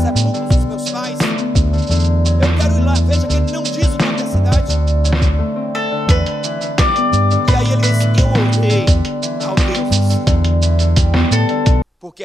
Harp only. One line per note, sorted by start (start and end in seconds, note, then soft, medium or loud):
0.00 0.32 D3 medium
0.00 0.38 G3 medium
0.00 1.38 B3 medium
0.33 0.50 D3 medium
0.51 1.03 D3 medium
0.87 1.08 F#3 medium
1.04 1.72 D3 medium
1.21 2.60 A3 medium
1.39 2.76 B3 medium
1.73 1.89 D3 medium
1.90 2.41 D3 medium
2.25 2.47 F#3 medium
2.42 3.11 D3 medium
2.60 3.98 A3 medium
2.77 4.22 B3 medium
3.12 3.27 D3 medium
3.29 3.80 D3 medium
3.64 3.87 F#3 medium
3.82 4.51 D3 medium
3.99 5.38 A3 medium
4.17 5.56 C4 medium
4.52 4.68 D3 medium
4.69 5.21 D3 medium
5.04 5.26 F#3 medium
5.22 5.90 D3 medium
5.38 8.71 A3 medium
5.56 7.03 C4 medium
5.91 6.07 D3 medium
6.08 6.60 D3 medium
6.44 6.66 E3 medium
6.61 7.30 D3 medium
6.79 7.36 G3 medium
6.97 8.35 B3 medium
7.31 7.47 D3 medium
7.48 8.00 D3 medium
7.84 8.05 E3 medium
8.01 8.68 D3 medium
8.18 8.75 G3 medium
8.35 9.75 B3 medium
8.70 8.86 D3 medium
8.87 9.39 D3 medium
9.22 9.45 E3 medium
9.40 10.08 D3 medium
9.57 10.15 G3 medium
9.75 11.14 B3 medium
10.09 10.26 D3 medium
10.27 10.79 D3 medium
10.62 10.84 E3 medium
10.80 11.48 D3 medium
10.97 11.54 G3 medium
11.14 11.82 B3 medium
11.50 11.66 D3 medium
11.67 11.82 D3 medium